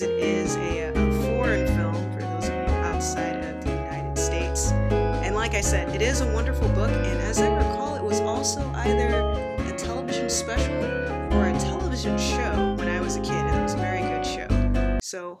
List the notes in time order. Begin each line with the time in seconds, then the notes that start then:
Already playing: F2 F3
0.00 A#4
0.21 G#3 D#4 G4, snare
0.45 C2 G#4, kick, cross-stick, snare
0.69 C2 C3, kick, snare
0.74 A#4
0.95 C2 G#3 D#4 G4, snare
1.20 C5, cross-stick, snare
1.43 F#3 C4 D#4, kick, snare
1.67 G#2, kick, snare
1.93 cross-stick, snare
2.19 F#4, snare
2.42 D#2 F#3 C4 D#4, kick, snare
2.67 D#2 D#3 G#4, kick, cross-stick, snare
2.92 D#2 F#4, snare
3.16 F#3 C4 D#4, snare
3.41 kick, snare
3.66 C#2 C#3 B3 E4 G#4, kick, cross-stick, snare
3.91 C#2, snare
4.16 B3 E4 G#4 B4, snare
4.40 kick, cross-stick, snare
4.64 G#1 G#2, kick, snare
4.68 C#5
4.89 B3 E4 G#4 B4, snare
5.13 cross-stick, snare
5.38 C#2, kick, snare
5.63 C#2 C#3 F3 B3 D4, kick, snare
5.87 C#2, cross-stick, snare
6.12 F3 B3 D4, snare
6.16 B4
6.37 kick, snare
6.61 G#1 G#2, kick, cross-stick, snare
6.66 C#5
6.87 F3 B3 D4 B4, snare
7.12 snare
7.36 C#2 A3 E4 G#4, kick, snare
7.60 F#2 F#3, kick, cross-stick, snare
7.85 F#2, snare
8.10 A3 E4 G#4, snare
8.34 kick, cross-stick, snare
8.59 C#2 C#3, kick, snare
8.84 A3 E4 G#4, snare
9.08 D#5, cross-stick, snare
9.33 F#2 C5, kick, snare
9.58 D#2 D#3 F#3 C#4 F4 C#5, kick, snare
9.82 D#2 F4, cross-stick, snare
10.07 F#3 C#4 F4, snare
10.12 A#4
10.32 C#5, kick, snare
10.56 D2 D3 F#3 C4 E4, kick, cross-stick, snare
10.60 C5
10.81 F#3 C4 E4 B4, snare
11.05 snare
11.10 G#4
11.30 D2 G#3 C4 F4 F#4, kick, snare
11.54 C#2 C#3, kick, cross-stick, snare
11.59 G4
11.79 C#2 C4, snare
12.04 G#3 C4 D#4 F4, snare
12.28 G#4, kick, cross-stick, snare
12.52 G#1 G#2, kick, snare
12.57 G4
12.77 G#3 C4 F4, snare
13.02 cross-stick, snare
13.06 G4
13.26 C#2 G#4, kick, snare
13.51 G#1 G#2 F#3 B3 D4, kick, snare
13.75 G#1 F#4, cross-stick, snare
14.00 F#3 B3 D4, snare
14.25 kick, snare
14.50 G1 G2 F3 B3 E4, kick, cross-stick, snare
14.74 F3 B3 E4, snare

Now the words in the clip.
It is a, a foreign film for those of you outside of the United States. And like I said, it is a wonderful book, and as I recall, it was also either a television special or a television show when I was a kid, and it was a very good show. So